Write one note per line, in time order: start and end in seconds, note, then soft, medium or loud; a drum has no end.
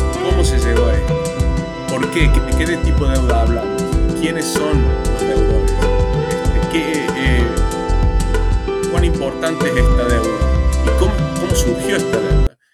0.00 1.36 C3 medium
0.00 1.38 C4 medium
0.00 3.88 C4 medium
0.00 1.39 D4 medium
0.00 1.41 E4 medium
0.00 0.14 G4 medium
0.00 1.42 B4 medium
0.00 3.88 E5 medium
0.00 3.88 B5 medium
0.00 1.37 D6 medium
0.13 0.77 G4 loud
0.13 closed hi-hat medium
0.13 shaker medium
0.30 0.99 C2 medium
0.30 muted conga medium
0.30 shaker soft
0.45 kick loud
0.62 closed hi-hat medium
0.62 muted conga medium
0.62 shaker medium
0.76 1.08 B4 loud
0.76 cross-stick loud
0.76 closed hi-hat soft
0.76 shaker medium
0.94 kick loud
0.94 shaker soft
1.08 2.31 B4 loud
1.08 muted conga medium
1.08 low conga medium
1.25 closed hi-hat medium
1.25 high conga medium
1.25 shaker medium
1.36 1.50 C2 loud
1.36 2.29 C3 medium
1.36 2.30 C4 medium
1.36 2.31 D4 medium
1.36 3.90 E6 medium
1.36 kick loud
1.36 closed hi-hat soft
1.36 muted conga medium
1.36 shaker medium
1.41 2.31 E4 medium
1.41 2.32 B4 medium
1.57 high conga loud
1.57 low conga medium
1.57 shaker soft
1.88 closed hi-hat medium
1.88 muted conga medium
1.88 shaker medium
2.03 cross-stick loud
2.03 closed hi-hat soft
2.03 high conga medium
2.03 shaker medium
2.20 2.38 G1 medium
2.20 muted conga soft
2.20 low conga medium
2.20 shaker soft
2.31 3.87 C3 medium
2.31 3.88 C4 medium
2.31 3.89 D4 medium
2.35 3.89 E4 medium
2.35 3.90 B4 medium
2.51 2.60 C2 medium
2.51 closed hi-hat medium
2.51 shaker medium
2.66 closed hi-hat soft
2.66 muted conga medium
2.66 shaker medium
2.83 3.51 C2 medium
2.83 shaker soft
2.97 kick loud
2.97 muted conga medium
2.97 low conga medium
3.15 closed hi-hat medium
3.15 low conga medium
3.15 shaker medium
3.30 cross-stick loud
3.30 closed hi-hat soft
3.30 shaker medium
3.46 muted conga medium
3.46 shaker soft
3.62 3.94 G4 medium
3.78 closed hi-hat medium
3.78 muted conga soft
3.78 high conga medium
3.78 shaker medium
3.89 4.82 F3 medium
3.89 4.82 C4 medium
3.89 4.83 E4 medium
3.89 4.83 G4 medium
3.89 8.93 B4 medium
3.89 8.93 G5 medium
3.89 8.93 A5 medium
3.89 8.93 E6 medium
3.89 kick loud
3.89 closed hi-hat soft
3.93 4.03 F1 loud
3.93 4.58 E4 medium
3.93 4.84 A4 medium
3.93 4.85 B4 medium
3.93 shaker medium
4.09 high conga loud
4.09 low conga medium
4.09 shaker soft
4.24 muted conga medium
4.42 closed hi-hat medium
4.42 shaker medium
4.55 5.20 G4 medium
4.55 cross-stick loud
4.55 closed hi-hat soft
4.55 muted conga medium
4.55 high conga loud
4.55 shaker medium
4.73 4.91 C2 medium
4.73 low conga medium
4.73 shaker soft
4.84 6.40 F3 medium
4.84 6.41 C4 medium
4.84 6.41 E4 medium
4.84 6.42 G4 medium
4.84 kick medium
4.89 6.42 A4 medium
4.89 6.43 B4 medium
5.04 5.13 F1 medium
5.04 closed hi-hat medium
5.04 muted conga medium
5.04 shaker medium
5.19 5.77 G4 loud
5.19 closed hi-hat soft
5.19 shaker medium
5.36 6.04 F1 loud
5.36 muted conga medium
5.36 shaker soft
5.51 kick loud
5.68 closed hi-hat medium
5.68 shaker medium
5.78 5.83 C5 medium
5.82 6.15 B4 loud
5.82 cross-stick loud
5.82 closed hi-hat soft
5.82 muted conga medium
5.82 shaker medium
5.99 kick loud
5.99 shaker soft
6.13 7.37 B4 medium
6.13 muted conga soft
6.13 low conga medium
6.31 closed hi-hat medium
6.31 high conga medium
6.31 shaker medium
6.42 6.56 F1 loud
6.42 7.35 F3 medium
6.42 7.35 C4 medium
6.42 7.36 E4 medium
6.42 7.36 G4 medium
6.42 kick loud
6.42 closed hi-hat soft
6.42 shaker medium
6.47 7.37 A4 medium
6.47 7.38 B4 medium
6.62 muted conga medium
6.62 high conga medium
6.62 low conga medium
6.62 shaker soft
6.94 closed hi-hat medium
6.94 muted conga soft
6.94 shaker medium
7.08 cross-stick medium
7.08 closed hi-hat soft
7.08 high conga medium
7.08 shaker medium
7.25 7.43 C2 medium
7.25 low conga medium
7.25 shaker soft
7.36 8.92 F3 medium
7.36 8.93 C4 medium
7.36 8.93 E4 medium
7.36 8.94 G4 medium
7.36 muted conga medium
7.41 8.95 A4 medium
7.41 8.95 B4 medium
7.57 7.65 F1 medium
7.57 closed hi-hat medium
7.57 shaker medium
7.71 closed hi-hat soft
7.71 muted conga medium
7.71 shaker medium
7.88 8.57 F1 medium
7.88 shaker soft
8.03 kick loud
8.03 low conga medium
8.19 closed hi-hat medium
8.19 muted conga medium
8.19 low conga medium
8.19 shaker medium
8.34 cross-stick medium
8.34 closed hi-hat soft
8.34 shaker medium
8.52 kick medium
8.52 muted conga soft
8.52 shaker soft
8.68 9.26 G4 loud
8.83 closed hi-hat medium
8.83 high conga medium
8.83 shaker medium
8.94 9.08 C2 loud
8.94 9.87 C3 medium
8.94 9.88 C4 medium
8.94 12.47 C4 medium
8.94 9.89 D4 medium
8.94 12.47 E5 medium
8.94 12.47 B5 medium
8.94 11.47 D6 medium
8.94 kick loud
8.94 closed hi-hat soft
8.94 shaker medium
8.99 9.89 E4 medium
8.99 9.90 B4 medium
9.14 muted conga medium
9.14 high conga medium
9.14 low conga medium
9.14 shaker soft
9.46 closed hi-hat medium
9.46 shaker medium
9.60 10.24 B4 loud
9.60 cross-stick medium
9.60 closed hi-hat soft
9.60 muted conga medium
9.60 high conga loud
9.60 shaker medium
9.78 9.96 G1 medium
9.78 low conga medium
9.78 shaker soft
9.89 11.45 C3 medium
9.89 11.46 C4 medium
9.89 11.46 D4 medium
9.89 kick medium
9.89 muted conga soft
9.94 11.47 E4 medium
9.94 11.48 D5 medium
10.09 10.18 C2 medium
10.09 closed hi-hat soft
10.09 shaker medium
10.24 10.86 C5 loud
10.24 closed hi-hat soft
10.24 shaker medium
10.41 11.09 C2 medium
10.41 muted conga medium
10.41 shaker soft
10.55 kick loud
10.72 closed hi-hat soft
10.72 muted conga soft
10.72 shaker medium
10.87 11.51 C5 loud
10.87 cross-stick medium
10.87 closed hi-hat soft
10.87 shaker medium
11.04 kick loud
11.04 shaker soft
11.18 muted conga medium
11.18 low conga medium
11.36 closed hi-hat medium
11.36 high conga medium
11.36 shaker medium
11.47 11.61 C2 loud
11.47 12.40 C3 medium
11.47 12.40 C4 medium
11.47 12.41 D4 medium
11.47 12.47 E6 medium
11.47 kick loud
11.47 closed hi-hat soft
11.47 muted conga medium
11.47 shaker medium
11.51 12.42 E4 medium
11.51 11.83 B4 loud
11.51 12.43 B4 medium
11.67 high conga medium
11.67 low conga medium
11.67 shaker soft
11.84 12.15 G4 medium
11.99 closed hi-hat medium
11.99 muted conga medium
11.99 shaker medium
12.13 12.47 G4 medium
12.13 cross-stick medium
12.13 closed hi-hat soft
12.13 high conga medium
12.13 shaker medium
12.30 12.47 G1 medium
12.30 muted conga medium
12.30 low conga medium
12.30 shaker soft
12.41 12.47 C3 medium
12.41 12.47 C4 medium